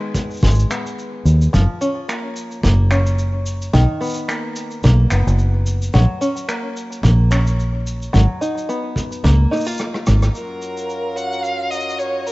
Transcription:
Already playing: five-string banjo D#3 G#3 B3
0.14 kick, cabasa
0.31 cabasa
0.34 cabasa
0.37 cabasa
0.40 five-string banjo G#3, kick, cabasa
0.43 fingered electric bass G#1, cabasa
0.47 cabasa
0.51 cabasa
0.55 cabasa
0.59 cabasa
0.70 five-string banjo B3, finger snap, cabasa
0.86 cabasa
0.99 cabasa
1.25 fingered electric bass D#2, cabasa
1.41 cabasa
1.53 fingered electric bass F#1, five-string banjo F3, kick, cabasa
1.81 five-string banjo C#4, cabasa
2.08 five-string banjo A#3, finger snap, cabasa
2.36 cabasa
2.51 cabasa
2.63 fingered electric bass F#1, five-string banjo A#3, kick, cabasa
2.91 five-string banjo C#4, finger snap, cabasa
3.06 cabasa
3.19 cabasa
3.46 cabasa
3.62 cabasa
3.73 fingered electric bass B1, five-string banjo D#3, kick, cabasa
4.01 five-string banjo B3, cabasa
4.04 cabasa
4.06 cabasa
4.09 cabasa
4.14 cabasa
4.17 cabasa
4.28 five-string banjo A#3, finger snap, cabasa
4.56 cabasa
4.71 cabasa
4.83 fingered electric bass B1, five-string banjo A#3, kick, cabasa
5.10 fingered electric bass F#1, five-string banjo B3, finger snap, cabasa
5.27 fingered electric bass F#1, cabasa
5.39 cabasa
5.66 cabasa
5.82 cabasa
5.93 fingered electric bass A#1, five-string banjo F#3, kick, cabasa
6.21 five-string banjo C#4, cabasa
6.37 cabasa
6.48 five-string banjo A#3, finger snap, cabasa
6.77 cabasa
6.92 cabasa
7.03 fingered electric bass A#1, five-string banjo A#3, kick, cabasa
7.31 five-string banjo C#4, finger snap, cabasa
7.47 cabasa
7.60 cabasa
7.87 cabasa
8.02 cabasa
8.13 fingered electric bass G#1, five-string banjo F#3, kick, cabasa
8.41 five-string banjo D#4, cabasa
8.58 cabasa
8.69 five-string banjo B3, cabasa
8.96 kick, cabasa
9.12 cabasa
9.24 fingered electric bass C#2, five-string banjo A#3, kick, cabasa
9.51 five-string banjo D#4, cross-stick, cabasa
9.56 cabasa
9.61 cabasa
9.64 five-string banjo F4, cabasa
9.67 cabasa
9.71 cabasa
9.74 cabasa
9.77 cross-stick, cabasa
9.94 cross-stick
10.06 fingered electric bass G#1, kick, cross-stick, cabasa
10.22 cross-stick, cabasa
10.34 harmonium F#2 F#3 F4 A#4, violin A#4, cabasa
10.62 cabasa
10.77 cabasa
10.89 cabasa
11.16 violin F#5, cabasa
11.33 cabasa
11.43 violin F5, cabasa
11.71 violin D#5, cabasa
11.80 cabasa
11.89 cabasa
11.99 violin C#5, cabasa
12.27 violin A#4, cabasa

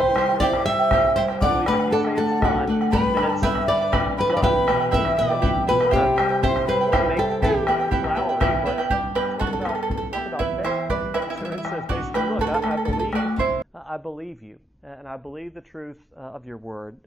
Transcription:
Already playing: nylon-string guitar C3 C5, charango E4 G4 C5 E5 G5, quena C6
0.15 nylon-string guitar G3, charango E4 C5 E5 G5, bombo rim
0.28 charango E4 C5 G5, bombo rim
0.40 nylon-string guitar E4 D5, charango E4 G4 C5 E5 G5, quena D6, bombo rim, bombo low
0.53 bombo rim
0.66 nylon-string guitar G3 E5, charango E4 C5 E5 G5, quena E6
0.79 charango E4 C5 G5
0.91 charango E4 G4 C5 E5 G5, nylon-string guitar G4, bombo rim, bombo low
1.04 bombo rim
1.16 nylon-string guitar G3 C5, charango E4 C5 E5 G5, quena C6
1.28 charango E4 C5 G5, bombo rim
1.41 nylon-string guitar D3 D5, charango A4 D5 F#5, quena D6, bombo low
1.66 nylon-string guitar A3 B4, charango A4 D5 F#5, quena B5, bombo rim
1.79 charango D5 F#5, bombo rim
1.90 nylon-string guitar D4 A4, charango A4 D5 F#5, quena A5, bombo rim
2.05 bombo rim
2.16 nylon-string guitar A3 A4, charango A4 D5 F#5, quena A5, bombo rim
2.30 charango D5 F#5, bombo rim
2.42 nylon-string guitar F#4, charango A4 D5 F#5, bombo rim, bombo low
2.55 bombo rim
2.67 nylon-string guitar A3, charango A4 D5 F#5
2.81 charango D5 F#5, bombo rim
2.91 nylon-string guitar G2 B4, charango G4 B4 D5 G5 B5, quena B5, bombo low
3.17 nylon-string guitar D3, charango B4 D5 G5 B5, bombo rim
3.29 charango B4 D5 B5, bombo rim
3.42 nylon-string guitar B3 E5, charango G4 B4 D5 G5 B5, quena E6, bombo rim, bombo low
3.55 bombo rim
3.67 nylon-string guitar D3 D5, charango B4 D5 G5 B5, quena D6
3.81 charango B4 D5 B5
3.92 nylon-string guitar D4, charango G4 B4 D5 G5 B5, bombo rim, bombo low
4.06 bombo rim
4.17 nylon-string guitar D3 B4, charango B4 D5 G5 B5, quena B5
4.30 charango B4 D5 B5, bombo rim
4.35 nylon-string guitar D5, quena D6
4.41 nylon-string guitar E2 B4, charango E4 G4 B4 E5 G5, quena B5, bombo low
4.67 nylon-string guitar B2, charango E4 B4 E5 G5, bombo rim
4.80 charango E4 B4 G5, bombo rim
4.91 charango E4 G4 B4 E5 G5, nylon-string guitar E5, quena E6, bombo rim, bombo low
4.95 nylon-string guitar E3
5.05 bombo rim
5.16 nylon-string guitar B2 D5, charango E4 B4 E5 G5, quena D6
5.29 charango E4 B4 G5
5.42 nylon-string guitar G3, charango E4 G4 B4 E5 G5, bombo low
5.56 bombo rim
5.67 nylon-string guitar B2 B4, charango E4 B4 E5 G5, quena B5
5.80 charango E4 B4 G5, bombo rim
5.91 charango E4 G4 C5 E5 G5, nylon-string guitar G4, quena G5, bombo low
5.95 nylon-string guitar C3
6.16 nylon-string guitar G3, charango E4 C5 E5 G5, bombo rim
6.29 charango E4 C5 G5, bombo rim
6.42 nylon-string guitar C4 C5, charango E4 G4 C5 E5 G5, quena C6, bombo rim, bombo low
6.56 bombo rim
6.66 nylon-string guitar G3 B4, charango E4 C5 E5 G5, quena B5
6.81 charango E4 C5 G5
6.92 nylon-string guitar E4, charango E4 G4 C5 E5 G5, bombo rim, bombo low
7.06 bombo rim
7.17 nylon-string guitar G3 A4, charango E4 C5 E5 G5, quena A5
7.30 charango E4 C5 G5
7.42 nylon-string guitar E3 G4, charango E4 G4 B4 E5 G5, quena G5, bombo rim, bombo low
7.67 nylon-string guitar B3, charango E4 B4 E5 G5, bombo rim
7.79 charango E4 B4 G5, bombo rim
7.91 nylon-string guitar E3, charango E4 G4 B4 E5 G5, bombo low
8.04 bombo rim
8.15 nylon-string guitar B3, charango E4 B4 E5 G5
8.29 charango E4 B4 G5
8.40 nylon-string guitar E3, charango E4 G4 B4 E5 G5, bombo rim, bombo low
8.65 nylon-string guitar B3, charango E4 B4 E5 G5
8.78 charango E4 B4 G5, bombo rim
8.90 nylon-string guitar G2, charango G4 D5, bombo low
9.15 nylon-string guitar B3, charango G4 B4, bombo rim
9.29 bombo rim
9.39 nylon-string guitar D3, charango F#4 A4, bombo low
9.47 charango A4
9.53 charango A4
9.61 charango A4
9.65 nylon-string guitar B3, charango A4, bombo rim
9.75 charango A4, bombo rim
9.83 charango A4
9.90 nylon-string guitar G2, charango A4, bombo low
9.98 charango A4
10.03 bombo rim
10.13 nylon-string guitar B3, charango E4 G4
10.39 nylon-string guitar E2, charango E4 B4, bombo low
10.63 nylon-string guitar E3, charango E4 C5, bombo rim
10.77 bombo rim
10.89 nylon-string guitar G3, charango B4 D5, bombo low
11.14 nylon-string guitar E3, charango E4 B4, bombo rim
11.22 charango E4
11.27 charango E4, bombo rim
11.37 nylon-string guitar G3, charango E4
11.45 charango E4
11.52 charango E4, bombo rim
11.58 charango E4
11.63 nylon-string guitar E3, bombo rim
11.89 nylon-string guitar D3, charango F#4 D5, bombo low
12.14 nylon-string guitar A3, charango G4 B4, bombo rim
12.26 bombo rim
12.38 nylon-string guitar D3, charango F#4 A4, bombo low
12.47 charango A4
12.54 charango A4
12.62 nylon-string guitar A3, charango A4, bombo rim
12.71 charango A4
12.76 charango A4, bombo rim
12.85 nylon-string guitar D3, charango A4, bombo low
12.93 charango A4
12.99 charango A4, bombo rim
13.12 nylon-string guitar A3, charango F#4 D5, bombo rim
13.36 nylon-string guitar C3, charango E4 C5, bombo low

